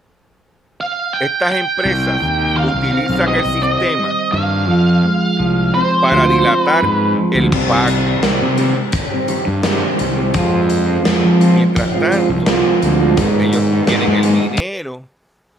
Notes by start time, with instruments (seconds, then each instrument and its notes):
0.81 lead electric guitar F5
1.13 lead electric guitar G5
1.52 lead electric guitar G5
1.83 fingered electric bass C2, clean electric guitar C3
2.19 fingered electric bass D#2, clean electric guitar D#3
2.55 clean electric guitar D#3, lead electric guitar F5
2.74 fingered electric bass C2
2.91 clean electric guitar C4
3.09 fingered electric bass B1
3.27 clean electric guitar G4, lead electric guitar D#5
3.45 fingered electric bass C2
3.62 clean electric guitar C4, lead electric guitar D#5
3.98 clean electric guitar G3
4.32 fingered electric bass G2, clean electric guitar D#3, lead electric guitar F5
4.68 fingered electric bass F2, clean electric guitar F3
5.03 clean electric guitar G#3
5.39 fingered electric bass C2, clean electric guitar F3
5.74 clean electric guitar C4, lead electric guitar C5
6.10 fingered electric bass D2, clean electric guitar F4
6.45 clean electric guitar C4
6.63 lead electric guitar B4
6.81 fingered electric bass G#2, clean electric guitar G#3
7.16 clean electric guitar F3
7.34 fingered electric bass D2
7.51 fingered electric bass C2, clean electric guitar C3 D#3 G3 C4 G4, kick, crash
7.87 closed hi-hat
8.05 clean electric guitar G3 C4 G4
8.21 fingered electric bass C2, clean electric guitar C3 D#3 G3 C4 G4, snare, closed hi-hat
8.42 fingered electric bass C3
8.57 clean electric guitar D#3 G3 C4 G4, closed hi-hat
8.74 muted clean electric guitar stroke
8.92 kick, closed hi-hat
9.10 clean electric guitar G3 C4 G4
9.27 clean electric guitar D#3 G3 C4 G4, closed hi-hat
9.45 fingered electric bass G2, muted clean electric guitar stroke
9.63 fingered electric bass G2, clean electric guitar C3 D#3 G3 C4 G4, snare, closed hi-hat
9.99 fingered electric bass C2, closed hi-hat
10.16 clean electric guitar G3 C4 G4
10.34 fingered electric bass F2, clean electric guitar F3 G#3 C4 F4, kick, closed hi-hat
10.70 closed hi-hat
10.86 clean electric guitar G#3 C4 F4
11.04 fingered electric bass F2, clean electric guitar F3 G#3 C4 F4, snare, closed hi-hat
11.24 fingered electric bass F3
11.39 clean electric guitar F3 G#3 C4 F4, closed hi-hat
11.58 muted clean electric guitar stroke
11.76 kick, closed hi-hat
11.92 clean electric guitar G#3 C4 F4
12.11 clean electric guitar F3 G#3 C4 F4, closed hi-hat
12.29 fingered electric bass C2, muted clean electric guitar stroke
12.46 fingered electric bass C2, clean electric guitar F3 G#3 C4 F4, snare, closed hi-hat
12.82 fingered electric bass D2, closed hi-hat
12.98 clean electric guitar G#3 C4 F4
13.16 clean electric guitar G#2 D#3 G#3 B3 D#4, fingered electric bass G#2, kick, closed hi-hat
13.53 closed hi-hat
13.70 clean electric guitar G#3 B3 D#4
13.87 clean electric guitar G#2 D#3 G#3 B3 D#4, fingered electric bass G#2, snare, closed hi-hat
14.07 fingered electric bass G#2
14.23 clean electric guitar D#3 G#3 B3 D#4, closed hi-hat
14.41 muted clean electric guitar stroke
14.57 closed hi-hat